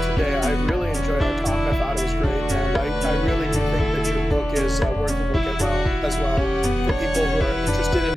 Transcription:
0.00 1.18 E1 medium
0.00 1.16 E3 medium
0.00 1.16 G3 medium
0.00 0.13 E4 medium
0.00 1.18 F#4 medium
0.00 0.19 B4 loud
0.17 0.39 C#4 medium
0.17 0.95 F#4 loud
0.17 kick loud
0.43 0.65 B3 medium
0.43 shaker medium
0.68 0.91 D4 medium
0.68 kick loud
0.68 cross-stick medium
0.81 mid tom medium
0.94 1.17 C#4 medium
0.94 shaker medium
1.20 5.31 E1 medium
1.20 5.30 D3 medium
1.20 5.30 A3 medium
1.20 1.44 D4 loud
1.20 1.43 E4 medium
1.20 5.30 F#4 medium
1.20 kick loud
1.46 1.69 D4 medium
1.46 1.94 E4 loud
1.46 mid tom medium
1.46 shaker medium
1.72 1.95 E4 medium
1.72 kick loud
1.98 2.20 E4 medium
1.98 shaker medium
2.24 2.46 D4 medium
2.24 2.77 F#4 loud
2.24 kick loud
2.49 2.72 C#4 medium
2.49 mid tom medium
2.49 shaker medium
2.75 2.98 D4 medium
2.75 3.29 B4 loud
2.75 kick loud
2.75 cross-stick medium
3.01 3.24 C#4 medium
3.01 shaker medium
3.27 3.50 E4 medium
3.27 4.82 A4 loud
3.27 kick loud
3.53 3.76 D4 medium
3.53 mid tom medium
3.53 shaker medium
3.79 4.02 E4 medium
3.79 kick loud
4.05 4.27 E4 medium
4.05 shaker medium
4.30 4.53 D4 medium
4.30 kick loud
4.56 4.79 C#4 medium
4.56 shaker medium
4.82 5.05 D4 medium
4.82 kick loud
4.82 cross-stick medium
4.95 mid tom medium
5.08 5.31 C#4 medium
5.08 shaker medium
5.34 8.14 E1 medium
5.34 8.14 E3 medium
5.34 8.14 G3 medium
5.34 5.62 E4 loud
5.34 5.56 E4 medium
5.34 8.14 F#5 medium
5.34 kick medium
5.60 5.82 D4 medium
5.60 6.12 F#4 loud
5.60 mid tom medium
5.60 shaker medium
5.85 6.08 E4 medium
5.85 kick medium
6.11 6.34 E4 medium
6.11 shaker medium
6.37 6.60 C#4 medium
6.37 6.86 G4 loud
6.37 kick loud
6.63 6.86 B3 medium
6.63 mid tom medium
6.63 shaker medium
6.88 7.11 D4 medium
6.88 7.42 C#5 loud
6.88 kick loud
6.88 cross-stick medium
7.15 7.37 C#4 medium
7.15 shaker medium
7.40 7.63 E4 medium
7.40 8.14 B4 loud
7.40 kick loud
7.67 7.89 D4 medium
7.67 mid tom medium
7.67 shaker medium
7.92 8.14 E4 medium
7.92 kick loud

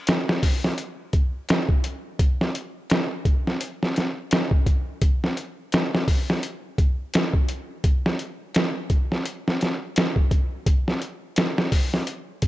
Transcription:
0.07 snare loud
0.07 closed hi-hat medium
0.29 snare medium
0.43 kick medium
0.43 open hi-hat medium
0.64 snare soft
0.78 closed hi-hat medium
1.13 kick medium
1.13 closed hi-hat medium
1.49 snare loud
1.49 closed hi-hat medium
1.69 kick loud
1.84 closed hi-hat medium
2.19 kick loud
2.19 closed hi-hat medium
2.41 snare soft
2.55 closed hi-hat medium
2.90 snare loud
2.90 closed hi-hat medium
3.25 kick medium
3.25 closed hi-hat medium
3.47 snare soft
3.61 closed hi-hat medium
3.83 snare soft
3.96 snare soft
3.96 closed hi-hat medium
4.31 snare loud
4.31 closed hi-hat medium
4.51 kick medium
4.66 kick medium
4.66 closed hi-hat medium
5.02 kick loud
5.02 closed hi-hat medium
5.24 snare soft
5.37 closed hi-hat medium
5.72 snare loud
5.72 closed hi-hat medium
5.95 snare medium
6.08 kick medium
6.08 open hi-hat medium
6.30 snare soft
6.43 closed hi-hat medium
6.78 kick medium
6.78 closed hi-hat medium
7.14 snare loud
7.14 closed hi-hat medium
7.34 kick medium
7.48 closed hi-hat medium
7.84 kick loud
7.84 closed hi-hat medium
8.06 snare soft
8.19 closed hi-hat medium
8.54 snare loud
8.54 closed hi-hat medium
8.90 kick medium
8.90 closed hi-hat medium
9.12 snare soft
9.26 closed hi-hat medium
9.48 snare soft
9.61 snare soft
9.61 closed hi-hat medium
9.96 snare loud
9.96 closed hi-hat medium
10.16 kick medium
10.31 kick medium
10.31 closed hi-hat medium
10.66 kick loud
10.66 closed hi-hat medium
10.88 snare soft
11.02 closed hi-hat medium
11.36 snare loud
11.36 closed hi-hat medium
11.58 snare medium
11.72 kick medium
11.72 open hi-hat medium
11.94 snare soft
12.07 closed hi-hat medium
12.42 kick medium
12.42 closed hi-hat medium

